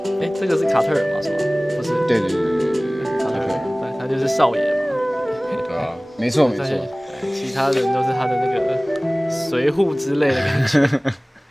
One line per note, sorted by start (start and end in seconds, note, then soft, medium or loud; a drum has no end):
0.00 0.19 D5 medium
0.00 0.20 F#5 medium
0.00 0.20 G5 medium
0.04 0.35 G3 medium
0.04 0.48 G4 medium
0.04 maracas medium
0.20 0.50 G3 medium
0.20 0.65 D5 medium
0.35 0.80 C5 medium
0.35 maracas medium
0.50 0.80 G4 medium
0.50 0.94 B4 medium
0.50 maracas medium
0.63 0.95 D4 medium
0.63 0.92 E5 medium
0.80 1.10 B4 medium
0.80 1.25 D5 medium
0.80 maracas medium
0.94 1.25 D3 medium
0.94 1.10 B4 medium
0.94 1.22 D5 medium
0.94 maracas medium
1.24 1.70 E4 medium
1.24 1.70 B4 medium
1.24 1.81 D5 loud
1.24 1.29 E5 medium
1.24 maracas medium
1.39 1.70 D3 medium
1.39 1.70 F#4 medium
1.39 maracas medium
1.55 2.00 A4 medium
1.69 2.00 F#4 medium
1.69 2.00 B4 medium
1.69 maracas medium
1.84 2.15 E3 medium
1.84 2.29 E4 medium
1.84 2.27 B4 medium
1.84 maracas medium
2.00 2.30 E3 medium
2.00 2.45 B4 medium
2.14 2.59 A4 medium
2.14 maracas medium
2.29 2.60 E4 medium
2.29 2.73 G4 medium
2.29 2.77 A4 medium
2.29 maracas medium
2.44 2.74 B3 medium
2.60 2.90 G4 medium
2.60 3.05 B4 medium
2.60 maracas medium
2.74 3.05 C4 medium
2.74 2.90 G4 medium
2.74 2.81 A4 medium
2.74 maracas medium
2.80 3.51 G4 medium
3.05 3.50 D5 medium
3.05 3.50 A5 medium
3.05 maracas medium
3.19 3.49 C4 medium
3.19 3.49 E5 medium
3.19 maracas medium
3.35 3.80 G5 medium
3.49 3.80 E5 medium
3.49 3.79 A5 medium
3.49 maracas medium
3.64 3.94 G3 medium
3.64 4.08 G4 medium
3.94 4.39 D5 medium
4.09 4.39 G4 medium
4.24 4.52 E5 medium
4.39 4.84 B4 medium
4.52 4.84 D4 medium
4.52 4.97 D5 medium
4.84 5.29 C4 medium
4.95 5.27 B4 medium
4.95 5.29 B4 medium
5.13 5.58 E5 medium
5.26 5.43 A4 medium
5.26 5.59 A4 medium
5.41 5.74 B3 medium
5.41 5.88 B4 medium
5.74 6.19 F#5 medium
5.89 6.19 B4 medium
6.19 6.64 D5 medium
6.34 6.64 F#4 medium
6.64 7.08 E5 medium
6.78 7.08 D5 medium
6.93 7.38 G5 medium
7.08 7.38 C5 medium
7.22 7.53 G3 medium
7.22 7.66 G4 medium
7.67 7.97 G4 medium
7.84 8.15 G5 medium
7.97 8.27 B4 medium
8.12 8.42 D3 medium
8.12 8.59 F#5 medium
8.42 8.87 G4 medium
8.57 8.87 F#4 medium
8.57 8.87 E5 medium
8.72 9.17 B4 medium
8.87 9.01 E4 medium
8.87 9.01 D5 medium
9.02 9.32 E3 medium
9.02 9.46 E4 medium
9.02 9.44 E5 medium
9.32 9.77 B4 medium
9.47 9.77 E4 medium
9.77 10.07 G4 medium
9.92 10.22 C4 medium
10.22 10.66 F#5 medium
10.36 10.66 E5 medium